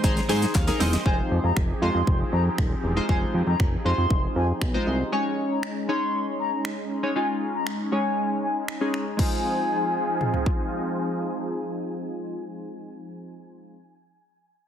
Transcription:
Already playing: D#3 G#3 C4
0.04 G#1 D#4 G#4 C5 A#5, kick, snare, closed hi-hat, shaker
0.16 muted clean electric guitar stroke, snare, closed hi-hat, shaker
0.29 G#2 C4 D#4 G#4 C5 G#5, snare, open hi-hat, shaker
0.42 muted clean electric guitar stroke, snare, closed hi-hat, shaker
0.54 D#2 F5, muted clean electric guitar stroke, kick, snare, clap, closed hi-hat, shaker
0.67 D#4 G#4 A#4, muted clean electric guitar stroke, snare, closed hi-hat, shaker
0.80 E1 C4 D#4 G#4 C5 D#5, snare, open hi-hat, shaker
0.92 C4 D#4 G#4 C5, snare, closed hi-hat, shaker
1.05 F1 F3 G#3 C4 D#4 F4 G4 G#4 C5 G#5, kick
1.31 F2
1.44 F2 A#5
1.57 F1, finger snap, kick
1.82 F2 G#3 D#4 F4 C5 C6
1.95 F2
2.07 F1, kick
2.32 F2 A#5
2.58 D#1, finger snap, kick
2.84 E1
2.96 G#3 D#4 F4 C5
3.09 F1 G#3 D#4 F4 C5 G#5, kick
3.34 F2
3.47 F2 A#5
3.60 F1, finger snap, kick
3.85 F2 G#3 D#4 F4 C5 C6
3.98 F2
4.10 F1, kick
4.36 F2 G#5
4.62 B1, finger snap, kick
4.74 G#3 D#4 F4 C5
4.87 C2
5.12 G#3 C#4 D#4 C#5 G#5
5.51 A#5
5.63 finger snap
5.88 G#3 C#4 D#4 C#5 C6
6.39 A#5
6.65 finger snap
7.03 G#3 C#4 D#4 C#5
7.15 G#3 C#4 D#4 F4 G#5
7.54 A#5
7.67 finger snap
7.92 G#3 C#4 D#4 C#5 G#5
8.43 G#5
8.68 finger snap
8.81 G#3 C#4 D#4 G#4
8.94 finger snap
9.17 F3 G#3 C4 D#4 F4 G#4 G#5, kick, crash
9.21 C5
10.21 mid tom
10.34 floor tom
10.46 kick

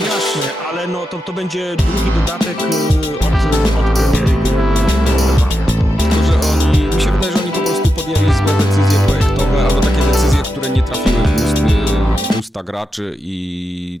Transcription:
Already playing: G3 D4 E4 B4 D5 G5, riser
0.03 snare
0.11 G1 B3 D4 E4 G4, snare, closed hi-hat
0.13 snare
0.19 snare
0.24 A4, snare
0.41 G1 A4, snare, closed hi-hat
1.78 A1 A3 C4 E4 G4, kick, closed hi-hat, crash
1.97 closed hi-hat
2.02 A4 C5 G5
2.27 closed hi-hat
2.41 snare, closed hi-hat
2.58 A3 C4 E4 G4, closed hi-hat
2.72 tambourine
2.90 kick, closed hi-hat
3.03 closed hi-hat
3.21 A1, closed hi-hat
3.33 A3 C4 E4 G4, kick
3.52 A4, snare, closed hi-hat
3.65 snare, closed hi-hat
3.83 G4
3.95 G4, tambourine
4.13 A1, closed hi-hat
4.25 A3 C4 E4 G4 A4, kick, closed hi-hat
4.44 G1, closed hi-hat
4.57 E4
4.76 closed hi-hat
4.88 C2, snare, closed hi-hat
5.06 A3 C4 E4 G4, snare, closed hi-hat
5.18 tambourine
5.37 kick, closed hi-hat
5.50 A1, closed hi-hat
5.68 A1, closed hi-hat
5.81 kick
5.98 D2 A3 C4 E4 G4, closed hi-hat
6.11 snare, closed hi-hat
6.30 kick, snare
6.42 tambourine
6.60 closed hi-hat
6.73 G1 G3 B3 D4 E4 G4 B4, kick, closed hi-hat
6.92 closed hi-hat
7.22 B4, closed hi-hat
7.35 snare, closed hi-hat
7.53 B3 D4 E4 G4, closed hi-hat
7.66 tambourine
7.84 D5, kick, closed hi-hat
7.98 closed hi-hat
8.15 G2, closed hi-hat
8.28 B3 D4 E4 G4, kick
8.46 A4, snare, closed hi-hat
8.59 snare, closed hi-hat
8.90 tambourine
9.08 G1, closed hi-hat
9.20 B3 D4 E4 G4 A4, kick, closed hi-hat
9.39 E1 A4, closed hi-hat
9.70 closed hi-hat
9.82 B1, snare, closed hi-hat
10.00 B3 D4 E4 G4, snare, closed hi-hat
10.13 A4, tambourine
10.32 A4, kick, closed hi-hat
10.44 closed hi-hat
10.63 closed hi-hat
10.75 kick
10.93 B3 D4 E4 A4, closed hi-hat
11.06 E1 B3 D4 E4 G4, snare, closed hi-hat
11.25 D2, kick, snare
11.38 tambourine
11.56 closed hi-hat
11.68 A1 A3 C4 E4 G4, kick, closed hi-hat
11.84 A4, closed hi-hat
11.93 C5
12.18 closed hi-hat
12.24 closed hi-hat
12.30 snare

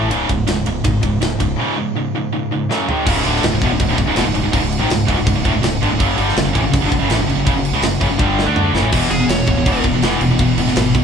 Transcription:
Already playing: A1 A2 E3 A3
0.09 C#1 C#2 G#2 C#3, ride
0.29 C#1 C#2 G#2, kick, ride
0.47 C#1 C#2 G#2, snare, ride
0.66 C#1 C#2 G#2, ride
0.84 G#1 C#2 G#2, kick, ride
1.01 C#1 C#2 G#2, kick, ride
1.20 C#1 C#2 G#2, snare, ride
1.39 C#1 C#2 G#2, kick, ride
1.56 C#2 G#2 C#3
1.76 C#2 G#2
1.96 C#2 G#2
2.15 C#2 G#2
2.33 C#2 G#2
2.51 C#2 G#2
2.70 F#2 C#3 F#3, snare
2.88 G#2 D#3 G#3, floor tom
3.06 C#1 C#2 G#2 C#3, kick, crash
3.25 D1 D2 A2 D3, crash
3.36 snare
3.43 C#1 C#2 G#2, snare, crash
3.52 C#1 C#2 G#2
3.62 E1 E2 B2, kick, crash
3.70 C#1 C#2 G#2
3.80 C#1 C#2 G#2, kick, crash
3.87 D1 D2 A2
3.97 C#1 C#2 G#2, kick, crash
4.06 C#1 C#2 G#2
4.16 E1 E2 B2, snare, crash
4.26 C#1 C#2 G#2
4.35 C#1 C#2 G#2, crash
4.45 C#1 C#2 G#2
4.53 C#1 C#2 G#2, kick, crash
4.62 C#1 C#2 G#2
4.72 crash
4.81 G#1 G#2 D#3
4.90 C#1 C#2 G#2, snare, crash
5.08 C#1 C#2 G#2, kick, crash
5.15 C#1 C#2 G#2
5.19 G#2
5.27 C#1 C#2 G#2, kick, crash
5.36 C#1 C#2 G#2
5.45 D1 D2 A2, kick, crash
5.54 C#1 C#2 G#2
5.62 C#1 C#2 G#2, snare, crash
5.66 C#2 G#2
5.82 G1 G2 D3, crash
5.91 C#1 C#2 G#2
6.00 F#1 F#2 C#3 F#3, kick, crash
6.18 G1 G2 D3 G3, crash
6.29 snare
6.36 F#1 F#2 C#3, snare, crash
6.45 F#1 F#2 C#3
6.55 A1 A2 E3, kick, crash
6.62 F#1 F#2 C#3
6.66 C#3
6.71 F#1 F#2 C#3, kick, crash
6.76 F#2 C#3
6.81 G1 G2 D3
6.85 G2 D3
6.91 F#1 F#2 C#3, kick, crash
6.96 F#2 C#3
7.01 F#1 F#2 C#3
7.09 A1 A2 E3, snare, crash
7.13 A2 E3
7.18 F#1 F#2 C#3
7.22 F#2 C#3
7.28 F#1 F#2 C#3, crash
7.35 F#1 F#2 C#3
7.39 F#2 C#3
7.47 F#1 F#2 C#3, kick, crash
7.54 F#1 F#2 C#3
7.65 crash
7.72 C#2 C#3 G#3
7.82 F#1 F#2 C#3, snare, crash
8.01 F#1 F#2 C#3, kick, crash
8.09 F#1 F#2 C#3
8.19 G1 G2 D3 G3, kick, high tom
8.39 snare
8.46 D2 D3 A3 D4
8.56 mid tom
8.74 F#1 F#2 C#3, snare
8.82 A1 A2 E3
8.92 E1 E2 B2 E3, kick, crash
9.10 E1 E2 B2 G#4, crash
9.20 E2 B2
9.28 E1 E2 B2 C#5, snare, crash
9.47 C#1 E2 B2, kick, crash
9.57 E2 B2
9.66 E1 E2 B2 E3, kick, crash
9.84 E1 E2 B2, kick, crash
9.94 E2 B2
10.02 E1 E2 B2 E3, snare, crash
10.21 E1 E2 B2, crash
10.31 E2 B2
10.39 E1 E2 B2 E3, kick, crash
10.57 E1 E2 B2, crash
10.68 E2 B2, snare
10.76 G#1 E2 B2, snare, crash
10.95 B1 E2 B2, kick, crash

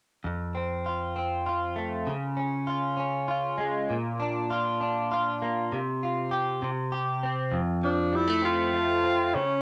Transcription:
0.24 F2
0.55 C4
0.86 F4
1.16 C4
1.46 F4
1.76 A3
2.07 C#3
2.37 C#4
2.67 F4
2.97 C#4
3.28 F4
3.58 G#3
3.90 A#2
4.20 D4
4.50 F4
4.81 D4
5.12 F4
5.42 A#3
5.72 C3
6.03 F4
6.31 G4
6.62 C3
6.92 G4
7.23 C4
7.51 F2
7.83 F3 D4
8.13 G3 E4
8.27 A3
8.42 C4 F4
8.73 A3
9.03 C4
9.35 C#3 C#4

